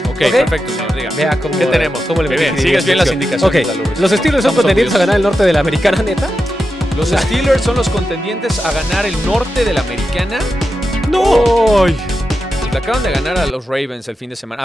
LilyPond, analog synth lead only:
\new Staff \with { instrumentName = "Analog synth lead" } { \time 4/4 \key fis \minor \tempo 4 = 142 fis'16 fis'16 cis''16 fis'16 b'16 fis'16 fis'16 d''16 fis'16 cis''16 fis'16 a'16 fis'16 gis'16 fis'16 fis'16 | b'16 cis'16 cis'16 r16 cis'16 cis'16 b'16 cis'16 b'16 cis'16 cis'16 a'16 cis'16 cis'16 gis'16 cis'16 | cis'16 cis'16 b'16 cis'16 a'16 cis'16 cis'16 cis''16 cis'16 b'16 cis'16 cis''16 cis'16 b'16 cis'16 cis'16 | b'16 cis'16 cis'16 r16 cis'16 cis'16 b'16 cis'16 b'16 cis'16 cis'16 a'16 cis'16 cis'16 gis'16 cis'16 |
cis'16 cis'16 b'16 cis'16 a'16 cis'16 cis'16 cis''16 cis'16 e''16 cis'16 fis''16 r4 | b'16 cis'16 cis'16 r16 cis'16 cis'16 b'16 cis'16 b'16 cis'16 cis'16 a'16 cis'16 cis'16 gis'16 cis'16 | cis'16 cis'16 b'16 cis'16 a'16 cis'16 cis'16 cis''16 cis'16 b'16 cis'16 cis''16 cis'16 b'16 cis'16 cis'16 | cis''16 fis'16 fis'16 r16 fis'16 fis'16 cis''16 fis'16 cis''16 fis'16 fis'16 b'16 fis'16 fis'16 a'16 fis'16 | }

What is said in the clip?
Ok, perfecto, señor. Diga. Vea cómo, ¿Qué tenemos? cómo le bien, Sigues bien las indicaciones, Ok, Lalo Ruiz. Los Steelers son contendientes a ganar el norte de la americana, neta. Los Steelers son los contendientes a ganar el norte de la americana. No. ¡Ay! Pues le acaban de ganar a los Ravens el fin de semana.